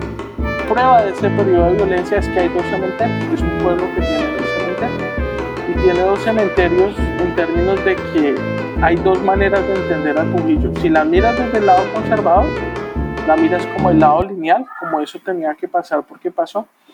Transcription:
Already playing: tuba A1, euphonium F3, alto saxophone A3, trombone A3, cornet D4
0.02 davul high
0.11 davul high
0.19 davul high
0.38 tuba A1, alto saxophone A4, cornet D5, davul low
0.58 euphonium E3, trombone C4, alto saxophone A4, davul high
0.65 cornet C5
0.78 tuba E2, alto saxophone A4, davul high
0.83 cornet C5
0.99 euphonium E3, trombone C4, davul high
1.09 alto saxophone G#4, cornet B4
1.18 tuba A1, alto saxophone E4, davul high
1.22 cornet A4
1.28 davul high
1.39 euphonium E3, trombone C4, alto saxophone A4, davul high
1.44 cornet C5
1.49 davul high
1.58 tuba E2, alto saxophone E4, davul low
1.63 cornet B4
1.78 euphonium E3, trombone C4, alto saxophone F4, davul high
1.84 cornet A4
1.97 euphonium E3, trombone C4, davul high
2.02 alto saxophone E4, cornet G#4
2.17 tuba A1, alto saxophone E4, cornet A4, davul low
2.37 trombone C4, davul high
2.41 euphonium E3
2.46 alto saxophone G#4, cornet B4
2.58 tuba E2, alto saxophone E4, cornet A4, davul high
2.77 euphonium E3, trombone C4, cornet C5
2.81 alto saxophone A4
2.99 tuba A1, alto saxophone E4, cornet A4, davul high
3.19 euphonium E3, trombone C4, davul high
3.28 alto saxophone C4 D4, cornet F4, davul high
3.32 alto saxophone D4, cornet E4 F4
3.40 tuba E2, alto saxophone E4, cornet G#4, davul low
3.59 euphonium E3, trombone C4, davul high
3.78 euphonium E3, trombone C4, alto saxophone F4, cornet A4, davul high
3.97 tuba E1, alto saxophone B4, cornet E5, davul low
4.18 euphonium E3, trombone B3, alto saxophone B4, cornet D5, davul high
4.38 tuba B1, cornet D5, davul high
4.42 alto saxophone B4
4.59 euphonium E3, trombone B3, davul high
4.68 alto saxophone A4, cornet C5
4.78 tuba E1, alto saxophone G#4, cornet B4, davul high
4.88 davul high
4.99 euphonium E3, trombone B3, alto saxophone B4, cornet D5, davul high
5.09 davul high
5.18 tuba B1, alto saxophone G#4, cornet C5, davul low
5.38 euphonium E3, trombone B3, alto saxophone G#4, cornet B4, davul high
5.57 euphonium E3, trombone B3, alto saxophone F4, cornet A4, davul high
5.75 tuba E1, alto saxophone G#4, cornet B4, davul low
5.96 euphonium E3, trombone B3, davul high
6.04 alto saxophone A4, cornet C5
6.14 tuba B1, alto saxophone G#4, cornet B4, davul high
6.27 davul high
6.37 euphonium E3, trombone B3, alto saxophone B4, cornet D5, davul high
6.56 tuba E1, alto saxophone G#4, cornet B4, davul high, davul low
6.69 davul high
6.77 euphonium E3, trombone B3, davul high
6.89 davul high
6.96 tuba B1, alto saxophone E4, cornet A4, davul low
7.08 davul high
7.18 euphonium E3, trombone B3, davul high
7.30 davul high
7.35 euphonium E3, trombone B3, alto saxophone G#4, cornet B4, davul high
7.47 davul high
7.54 tuba A1, alto saxophone A4, cornet C5, davul low
7.76 euphonium E3, trombone C4, alto saxophone B4, cornet D5, davul high
7.95 tuba E2, alto saxophone A4, cornet C5, davul high
8.18 euphonium E3, trombone C4, davul high
8.23 alto saxophone B4, cornet D5
8.35 tuba A1, alto saxophone A4, cornet C5, davul high
8.48 davul high
8.57 euphonium E3, trombone C4, alto saxophone G#4, davul high
8.62 cornet B4
8.68 davul high
8.76 tuba E2, alto saxophone E4, cornet A4, davul low
8.92 alto saxophone G#4, cornet B4
8.96 euphonium E3, trombone C4, alto saxophone F4, cornet A4, davul high
9.15 euphonium E3, trombone C4, alto saxophone G#4, cornet B4, davul high
9.34 tuba A1, alto saxophone A4, cornet C5, davul low
9.56 euphonium E3, trombone C4, davul high
9.76 tuba E2, davul high
9.96 euphonium E3, trombone C4
10.17 tuba A1, davul high
10.28 davul high
10.38 euphonium E3, trombone C4, davul high
10.48 davul high
10.56 tuba E2, davul low
10.76 euphonium E3, trombone C4, davul high
10.96 euphonium E3, trombone C4, davul high
11.16 tuba E1, alto saxophone B4, cornet D5, davul low
11.35 euphonium E3, trombone G#3, davul high
11.39 alto saxophone A4, cornet C5
11.55 tuba B1, alto saxophone G#4, davul high
11.60 cornet C5
11.77 euphonium E3, trombone G#3, davul high
11.86 alto saxophone G#4, cornet B4
11.96 tuba E1, alto saxophone E4, cornet A4, davul high
12.06 davul high
12.17 euphonium E3, trombone G#3, alto saxophone A4, cornet C5, davul high
12.27 davul high
12.36 tuba B1, alto saxophone G#4, cornet B4, davul low
12.56 euphonium E3, trombone G#3, cornet A4, davul high
12.61 alto saxophone F4
12.76 euphonium E3, trombone G#3, alto saxophone E4, cornet G#4, davul high
12.94 tuba D2, alto saxophone F4, cornet A4, davul low
13.17 euphonium F3, trombone A3, davul high
13.38 tuba A1, davul high
13.49 davul high
13.59 euphonium F3, trombone A3, davul high
13.77 tuba D2, davul high
13.89 davul high
13.99 euphonium F3, trombone A3, davul high
14.11 davul high
14.19 tuba A1

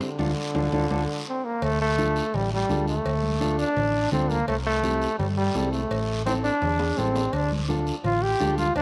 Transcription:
0.01 trombone D3, high timbale, short guiro
0.19 fingered electric bass D2, clean electric guitar D4 F4 A4, high conga, high timbale, long guiro
0.55 fingered electric bass D2, clean electric guitar D4 F4 A4, high conga, high timbale, long guiro
0.72 fingered electric bass D2, clean electric guitar D4 F4 A4, high conga, high timbale, long guiro
0.90 fingered electric bass D2, clean electric guitar D4 F4 A4, high conga, high timbale, long guiro
1.29 trombone C4
1.45 trombone A#3
1.62 fingered electric bass D2, trombone A3, cowbell, high conga, long guiro
1.82 trombone A3
1.98 clean electric guitar D4 F4 A4, high conga, short guiro
2.16 short guiro
2.34 fingered electric bass A1, trombone G3, cowbell, high conga, low conga, long guiro
2.53 trombone G3
2.69 fingered electric bass D2, clean electric guitar D4 F4 A4, high conga, low timbale, short guiro
2.88 trombone A3, short guiro
3.05 fingered electric bass D2, cowbell, high conga, long guiro
3.23 high conga
3.41 clean electric guitar D4 F4 A4, high conga, short guiro
3.59 trombone D4, short guiro
3.77 fingered electric bass A1, cowbell, high conga, low conga, long guiro
4.12 fingered electric bass D2, trombone C4, clean electric guitar D4 F4 A4, high conga, low conga, short guiro
4.30 trombone A#3, high conga, short guiro
4.48 fingered electric bass C2, trombone A3, cowbell, high conga, long guiro
4.66 trombone A3
4.83 clean electric guitar C4 E4 G4, high conga, short guiro
5.02 short guiro
5.19 fingered electric bass G2, trombone G3, cowbell, high conga, low conga, long guiro
5.37 trombone G3
5.55 fingered electric bass C2, clean electric guitar C4 E4 A4, high conga, low timbale, short guiro
5.73 trombone A3, short guiro
5.91 fingered electric bass A1, cowbell, high conga, long guiro
6.26 trombone C4, clean electric guitar C4 E4 A4, high conga, high timbale, short guiro
6.44 trombone D4, short guiro
6.62 fingered electric bass E2, cowbell, high conga, low conga, low timbale, long guiro
6.80 low timbale
6.97 fingered electric bass A1, clean electric guitar C4 E4 A4, trombone C4, high conga, short guiro
7.15 low timbale, short guiro
7.33 fingered electric bass D2, trombone D4, cowbell, high conga, long guiro
7.52 high conga
7.68 clean electric guitar D4 F4 A4, high conga, short guiro
7.87 short guiro
8.04 fingered electric bass A1, trombone F4, cowbell, high conga, low conga, long guiro
8.22 trombone G4
8.40 fingered electric bass D2, clean electric guitar D4 F4 A4, high conga, low timbale, short guiro
8.58 trombone F4, high conga, short guiro
8.76 fingered electric bass D2, trombone D4, cowbell, high conga, low conga, long guiro

